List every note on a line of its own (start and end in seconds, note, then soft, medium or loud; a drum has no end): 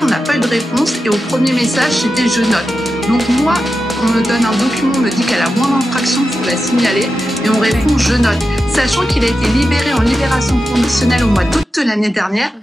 0.00 0.33 E3 medium
0.00 4.90 E3 medium
0.00 0.34 B3 medium
0.00 1.95 B3 medium
0.00 0.35 C#4 medium
0.00 1.95 C#4 medium
0.00 0.36 D#4 medium
0.00 0.57 D#4 medium
0.00 0.38 G#4 medium
0.00 1.31 A#4 medium
0.00 2.01 D#5 medium
0.00 4.90 D#5 medium
0.00 riser medium
0.08 closed hi-hat medium
0.25 closed hi-hat medium
0.33 0.74 E3 medium
0.33 0.75 B3 medium
0.33 0.76 C#4 medium
0.33 0.77 D#4 medium
0.38 0.77 G#4 medium
0.42 snare loud
0.42 closed hi-hat medium
0.52 snare medium
0.60 closed hi-hat medium
0.76 1.27 E3 medium
0.76 1.27 B3 medium
0.76 1.28 C#4 medium
0.76 1.29 D#4 medium
0.76 closed hi-hat medium
0.80 1.29 G#4 medium
0.86 snare soft
0.94 closed hi-hat medium
1.12 snare loud
1.12 closed hi-hat medium
1.29 1.62 E3 medium
1.29 1.63 B3 medium
1.29 1.63 C#4 medium
1.29 1.63 D#4 medium
1.29 1.64 A#4 medium
1.29 closed hi-hat medium
1.47 closed hi-hat medium
1.47 open hi-hat medium
1.63 1.73 E3 medium
1.63 1.73 B3 medium
1.63 1.73 C#4 medium
1.63 1.74 D#4 medium
1.63 1.74 G#4 loud
1.63 closed hi-hat medium
1.74 snare medium
1.82 2.01 A#4 loud
1.82 snare loud
1.82 closed hi-hat medium
1.90 2.13 F#3 medium
1.90 2.14 B3 medium
1.90 2.15 D#4 medium
1.90 2.15 E4 medium
1.90 2.15 G#4 loud
1.90 snare soft
1.99 4.91 C#2 medium
1.99 4.91 G#3 medium
1.99 4.91 F#4 medium
1.99 2.51 B4 loud
1.99 closed hi-hat medium
2.14 2.65 F#3 medium
2.14 2.66 B3 medium
2.14 2.67 D#4 medium
2.14 2.67 E4 medium
2.14 closed hi-hat medium
2.19 2.68 G#4 medium
2.34 closed hi-hat medium
2.43 snare soft
2.50 snare loud
2.50 closed hi-hat medium
2.66 2.82 F#3 medium
2.66 2.83 B3 medium
2.66 2.85 D#4 medium
2.66 2.85 E4 medium
2.66 3.01 A#4 loud
2.66 closed hi-hat medium
2.71 2.86 B4 medium
2.78 closed hi-hat soft
2.83 3.34 F#3 medium
2.83 3.35 B3 medium
2.83 3.36 D#4 medium
2.83 3.37 E4 medium
2.83 closed hi-hat medium
2.88 3.37 G#4 medium
3.02 3.52 G#4 loud
3.02 closed hi-hat medium
3.20 snare loud
3.20 closed hi-hat medium
3.29 snare medium
3.35 3.52 F#3 medium
3.35 3.53 B3 medium
3.35 3.54 D#4 medium
3.35 3.55 E4 medium
3.35 closed hi-hat medium
3.40 3.55 B4 medium
3.53 4.04 F#3 medium
3.53 4.05 B3 medium
3.53 4.05 D#4 medium
3.53 4.06 E4 medium
3.53 4.09 B4 loud
3.53 closed hi-hat medium
3.58 4.07 G#4 medium
3.65 snare soft
3.72 closed hi-hat medium
3.90 snare loud
3.90 closed hi-hat medium
4.05 4.21 F#3 medium
4.05 4.22 B3 medium
4.05 4.23 D#4 medium
4.05 4.24 E4 medium
4.05 4.27 A#4 loud
4.05 closed hi-hat medium
4.10 4.25 B4 medium
4.22 4.73 F#3 medium
4.22 4.74 B3 medium
4.22 4.75 D#4 medium
4.22 4.75 E4 medium
4.22 4.44 G#4 medium
4.22 closed hi-hat medium
4.22 open hi-hat medium
4.27 4.76 G#4 medium
4.42 4.94 F#4 medium
4.42 closed hi-hat medium
4.52 snare medium
4.59 snare loud
4.59 closed hi-hat medium
4.69 snare soft
4.74 4.91 F#3 medium
4.74 4.92 B3 medium
4.74 4.93 D#4 medium
4.74 4.93 E4 medium
4.74 closed hi-hat medium
4.79 4.94 B4 medium
4.92 7.68 C#3 medium
4.92 5.25 F#3 medium
4.92 7.68 F#3 medium
4.92 5.27 B3 medium
4.92 7.69 B3 medium
4.92 5.28 D#4 medium
4.92 5.28 E4 medium
4.92 7.68 G#4 medium
4.92 7.69 E6 medium
4.92 closed hi-hat medium
4.97 5.29 G#4 medium
5.11 closed hi-hat medium
5.21 snare medium
5.27 5.60 F#3 medium
5.27 5.61 B3 medium
5.27 5.62 D#4 medium
5.27 5.63 E4 medium
5.27 snare loud
5.27 closed hi-hat medium
5.27 closed hi-hat loud
5.31 5.64 G#4 medium
5.46 closed hi-hat medium
5.56 closed hi-hat soft
5.61 5.94 F#3 medium
5.61 5.96 B3 medium
5.61 5.97 D#4 medium
5.61 5.97 E4 medium
5.61 closed hi-hat medium
5.66 5.98 G#4 medium
5.81 closed hi-hat medium
5.96 6.29 F#3 medium
5.96 6.30 B3 medium
5.96 6.32 D#4 medium
5.96 6.32 E4 medium
5.96 snare loud
5.96 closed hi-hat medium
5.96 closed hi-hat loud
6.01 6.33 G#4 medium
6.07 snare medium
6.15 closed hi-hat medium
6.30 6.46 F#3 medium
6.30 6.48 B3 medium
6.30 6.49 D#4 medium
6.30 6.49 E4 medium
6.30 closed hi-hat loud
6.35 6.50 G#4 loud
6.42 snare soft
6.48 6.64 F#3 medium
6.48 6.65 B3 medium
6.48 6.66 D#4 medium
6.48 6.67 E4 medium
6.48 closed hi-hat medium
6.53 6.67 G#4 loud
6.65 6.81 F#3 medium
6.65 6.82 B3 medium
6.65 6.83 D#4 medium
6.65 6.84 E4 medium
6.65 closed hi-hat loud
6.65 closed hi-hat medium
6.70 6.85 G#4 loud
6.77 snare soft
6.82 6.98 F#3 medium
6.82 6.99 B3 medium
6.82 7.00 D#4 medium
6.82 7.01 E4 medium
6.82 snare loud
6.82 closed hi-hat medium
6.87 7.02 G#4 loud
6.99 7.16 F#3 medium
6.99 7.17 B3 medium
6.99 7.18 D#4 medium
6.99 7.19 E4 medium
6.99 closed hi-hat medium
6.99 closed hi-hat loud
7.04 7.19 G#4 loud
7.17 7.33 F#3 medium
7.17 7.34 B3 medium
7.17 7.35 D#4 medium
7.17 7.36 E4 medium
7.17 closed hi-hat medium
7.22 7.37 G#4 loud
7.29 closed hi-hat medium
7.34 7.50 F#3 medium
7.34 7.52 B3 medium
7.34 7.53 D#4 medium
7.34 7.53 E4 medium
7.34 closed hi-hat medium
7.39 7.54 G#4 medium
7.45 closed hi-hat medium
7.52 7.69 F#3 medium
7.52 7.69 B3 medium
7.52 7.70 D#4 medium
7.52 7.71 E4 medium
7.52 closed hi-hat medium
7.56 7.71 G#4 medium
7.63 snare medium
7.69 8.22 C#2 loud
7.69 8.20 E3 medium
7.69 8.21 B3 medium
7.69 11.63 B3 medium
7.69 8.22 C#4 medium
7.69 8.22 D#4 medium
7.69 11.63 D#6 medium
7.69 kick loud
7.69 closed hi-hat medium
7.74 8.23 G#4 loud
7.89 closed hi-hat medium
7.99 snare medium
8.06 snare loud
8.06 closed hi-hat loud
8.06 closed hi-hat medium
8.21 8.39 E2 medium
8.21 8.64 E3 medium
8.21 8.65 B3 medium
8.21 8.65 C#4 medium
8.21 8.66 D#4 medium
8.21 8.40 E4 medium
8.21 closed hi-hat medium
8.26 8.66 A#4 medium
8.33 snare medium
8.33 closed hi-hat soft
8.41 8.92 G#1 medium
8.41 8.89 G#4 loud
8.41 closed hi-hat medium
8.58 kick loud
8.58 closed hi-hat medium
8.65 9.06 E3 medium
8.65 9.08 B3 medium
8.65 9.08 C#4 medium
8.65 9.09 D#4 medium
8.70 9.10 G#4 medium
8.75 snare loud
8.75 closed hi-hat medium
8.75 closed hi-hat loud
8.85 snare medium
8.93 9.21 C#2 medium
8.93 9.29 A#4 loud
8.93 closed hi-hat medium
8.93 open hi-hat medium
9.02 snare soft
9.08 9.58 E3 medium
9.08 9.60 B3 medium
9.08 9.60 C#4 medium
9.08 9.61 D#4 medium
9.08 kick loud
9.08 closed hi-hat medium
9.13 9.62 G#4 medium
9.19 9.61 B1 loud
9.19 snare soft
9.28 9.82 B4 loud
9.28 closed hi-hat medium
9.44 snare loud
9.44 closed hi-hat medium
9.60 9.78 E2 medium
9.60 10.03 E3 medium
9.60 10.03 B3 medium
9.60 10.04 C#4 medium
9.60 10.05 D#4 medium
9.60 closed hi-hat medium
9.64 10.05 A#4 medium
9.79 10.51 A#4 loud
9.79 closed hi-hat medium
9.79 open hi-hat medium
9.96 10.13 C#2 medium
9.96 kick loud
9.96 closed hi-hat medium
10.04 10.45 E3 medium
10.04 10.47 B3 medium
10.04 10.47 C#4 medium
10.04 10.48 D#4 medium
10.04 snare medium
10.04 snare soft
10.09 10.48 G#4 medium
10.14 10.48 C#2 loud
10.14 snare loud
10.14 closed hi-hat medium
10.14 closed hi-hat loud
10.23 snare soft
10.32 closed hi-hat medium
10.32 open hi-hat medium
10.47 11.00 C#2 loud
10.47 10.97 E3 medium
10.47 10.98 B3 medium
10.47 10.99 C#4 medium
10.47 11.00 D#4 medium
10.47 10.97 G#4 loud
10.47 kick loud
10.47 closed hi-hat medium
10.51 11.00 G#4 loud
10.66 closed hi-hat medium
10.75 snare medium
10.83 snare loud
10.83 closed hi-hat medium
10.95 11.41 E3 medium
10.95 11.03 F#4 medium
11.00 11.17 E2 medium
11.00 11.42 B3 medium
11.00 11.43 C#4 medium
11.00 11.63 E4 loud
11.00 11.44 A#4 medium
11.00 11.43 D#5 medium
11.00 closed hi-hat medium
11.09 snare medium
11.09 closed hi-hat soft
11.18 11.63 G#1 medium
11.18 closed hi-hat medium
11.36 kick loud
11.36 closed hi-hat medium
11.43 11.63 E3 medium
11.43 11.63 B3 medium
11.43 11.63 C#4 medium
11.43 11.63 D#5 medium
11.47 11.63 G#4 loud
11.53 snare loud
11.53 closed hi-hat medium